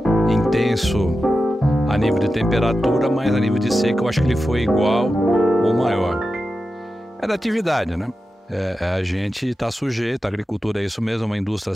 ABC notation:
X:1
M:4/4
L:1/8
Q:"Swing" 1/4=125
K:Gm
V:1 name="Grand piano"
[A,,,A,,]2 [A,CG] z E,,,2 [A,CG] z | D,,2 [B,CDE^F] z A,,,2 [B,CDEF] z | _A,,2 [_A,B,C_G] z E,,2 [A,B,CG] z | z2 [cfac'f'a'c'']6- |
[cfac'f'a'c'']8 |]
V:2 name="Grand piano"
z8 | z8 | z8 | [G,,G,B,FA]8- |
[G,,G,B,FA]8 |]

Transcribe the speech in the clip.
intenso a nível de temperatura, mas a nível de seca eu acho que ele foi igual ou maior é da atividade, né? É, é a gente está sujeito, a agricultura é isso mesmo, é uma indústria a